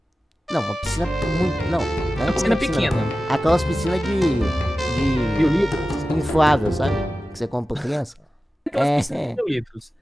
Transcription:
0.49 D5
0.85 G1 A#4, high bongo, high conga
1.04 D3 D4 C5 D5, high conga
1.22 F3 F4 G4, high bongo, high conga
1.41 D2 D3 D4 D5, high bongo, high conga, low conga
1.60 A#4, high bongo, high conga, low conga
1.78 F3 F4 G4 A4, high bongo, high conga
1.97 A1, high bongo, low bongo, high conga
2.16 C3 C4 G4 C5, high bongo, high conga
2.35 C3 C4 C5, high bongo, high conga
2.53 G4, high conga
2.73 D#3 D#4 G4, high bongo, high conga
2.91 A2 C3 C4 A4 C5, high bongo, high conga
3.10 high bongo, high conga
3.29 D#3 D#4 G4, high bongo, high conga
3.47 D2 C5, high bongo, low bongo, high conga
3.66 G3 G4 A4, high bongo, high conga
3.84 A4, high bongo, high conga
4.03 C3 C4 A#4 C5, high conga
4.21 G3 G4 A4 C5, high bongo, high conga
4.41 D2 C3 C4 C5 D5, high bongo, high conga, low conga
4.60 high bongo, high conga, low conga
4.78 F#3 F#4 A4 C5, high bongo, high conga
4.97 G1, high bongo, low bongo, high conga
5.17 D3 D4 A#4 D5, high bongo
5.34 D3 D4 D5, high bongo, high conga
5.53 high conga
5.72 F3 F4 G4, high bongo, high conga
5.90 D2 D3 D4 D5, high bongo, high conga
6.10 high bongo, high conga
6.29 F3 F4 G4, high bongo
6.47 G1, low conga
6.66 F3 F4 G4, low bongo, low conga
6.84 G1 G3 D4 F4 G4 A#4 D5, low bongo, low conga

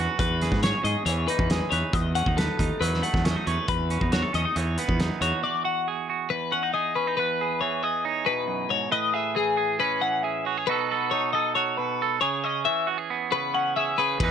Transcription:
Already playing: E2 F#3 C#4 B4
0.00 F#4
0.19 E2 B4, kick, closed hi-hat
0.42 G#4, snare, closed hi-hat
0.52 G#2, kick, snare
0.63 C#5, snare, closed hi-hat
0.84 G#2 G#4 D#5, closed hi-hat
1.05 E2 E3 C#5, closed hi-hat
1.28 D#4 B4, closed hi-hat
1.39 E2, kick
1.50 G#4, snare, closed hi-hat
1.71 E2 B4 C#5, closed hi-hat
1.93 E2 D#5, kick, closed hi-hat
2.15 C#4 F#5, closed hi-hat
2.26 D#2 D#4, kick
2.37 A4 B4, snare, closed hi-hat
2.59 D#2 D#4, kick, closed hi-hat
2.80 E2 F#3 B4, closed hi-hat
2.94 snare
3.02 A3 F#5, closed hi-hat
3.14 E2, kick, snare
3.25 C#4 D#5, snare, closed hi-hat
3.36 D#4
3.46 E2 B4 C#5, closed hi-hat
3.68 E2 B4, kick, closed hi-hat
3.90 C#4, closed hi-hat
4.01 E2 D#4, kick
4.12 F#4 C#5, snare, closed hi-hat
4.22 A4
4.33 E2 C#4 D#5, closed hi-hat
4.45 D#4
4.56 E2 E3 C#5, closed hi-hat
4.78 B3 B4, closed hi-hat
4.88 E2, kick
5.00 D#4, snare, closed hi-hat
5.21 E2 F#4 C#5, closed hi-hat
5.43 E2 D5
5.64 F#4 F#5
5.88 G#4
6.10 F#4
6.30 E2 B4
6.52 C#4 F#5
6.63 D#4
6.74 G#4 D#5
6.95 C#4 B4
7.07 D#4
7.17 E2 B4
7.41 G#4
7.61 E3 C#5
7.83 G#4 D#5
8.05 D#4 C#5
8.25 B2 B4
8.47 F#2
8.69 G#2 C#5
8.91 A2 B4 D#5
9.14 G#4 E5
9.35 E3 G#4
9.57 G#4
9.80 C#4 B4
10.01 E3 F#5
10.23 G#4 E5
10.45 F#4 C#5
10.57 G#4
10.67 B2 D#4 F#4 A4 B4
10.92 A4
11.11 D#4 C#5
11.33 A4 D#5
11.55 F#4 C#5
11.77 B2 B4
12.02 A4
12.21 C#3 G#4 C#5
12.44 C#4 D#5
12.65 E3 E5
12.87 F#4
12.98 G#4
13.10 B3
13.31 C#3 B4
13.54 C#4 F#5
13.76 G#4 E5
13.98 C#3 G#4 B4
14.20 E2 E3 D#4 G#4 B4, kick, ride
14.25 B4

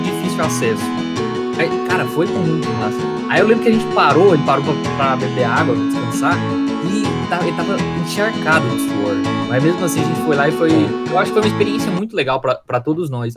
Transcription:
0.06 E3 G#3 B3 E4
0.24 E3 G#3 B3 E4
0.42 E2 B2 E3 G#3 B3 E4
0.62 E3 G#3 B3 E4
0.79 E3 G#3 B3 E4
0.97 E3 G#3 B3 E4
1.16 B2 D#3 A3 B3 F#4
1.35 A3 B3 F#4
1.53 D#3 A3 B3 F#4
1.71 A3 B3 F#4
1.89 B2 D#3 A3 B3 F#4
2.07 A3 B3 F#4
2.25 D#3 A3 B3 F#4
2.44 A3 B3 F#4
2.62 B2 D#3 A3 B3 F#4
2.81 A3 B3 F#4
2.99 D#3 A3 B3 F#4
3.17 A3 B3 F#4
3.36 B2 D#3 A3 B3 F#4
3.54 A3 B3 F#4
3.73 D#3 A3 B3 F#4
3.91 A3 B3 F#4
4.09 E2 B2 E3 G#3 B3 E4
4.27 E3 G#3 B3 E4
4.46 E3 G#3 B3 E4
4.64 E3 G#3 B3 E4
4.84 E2 B2 E3 G#3 B3 E4
5.02 E3 G#3 B3 E4
5.20 E3 G#3 B3 E4
5.39 E3 G#3 B3 E4
5.56 A2 E3 A3 C#4 E4
5.75 A3 C#4 E4
5.94 E3 A3 C#4 E4
6.12 A3 C#4 E4
6.31 A2 E3 A3 C#4 E4
6.49 A3 C#4 E4
6.67 E3 A3 C#4 E4
6.86 A3 C#4 E4
7.04 E2 B2 E3 G#3 B3 E4
7.22 E3 G#3 B3 E4
7.40 E3 G#3 B3 E4
7.59 E3 G#3 B3 E4
7.78 E2 B2 E3 G#3 B3 E4
7.96 E3 G#3 B3 E4
8.15 E3 G#3 B3 E4
8.33 E3 G#3 B3 E4
8.52 A2 E3 A3 C#4 E4
8.69 A3 C#4 E4
8.88 E3 A3 C#4 E4
9.05 A3 C#4 E4
9.24 A2 E3 A3 C#4 E4
9.42 A3 C#4 E4
9.60 E3 A3 C#4 E4
9.78 A3 C#4 E4
9.97 B2 D#3 A3 B3 F#4
10.15 A3 B3 F#4
10.33 D#3 A3 B3 F#4
10.50 A3 B3 F#4
10.69 B2 D#3 A3 B3 F#4
10.87 A3 B3 F#4
11.06 D#3 A3 B3 F#4
11.24 A3 B3 F#4
11.42 A2 E3 A3 C#4 E4
11.60 A3 C#4 E4
11.79 E3 A3 C#4 E4

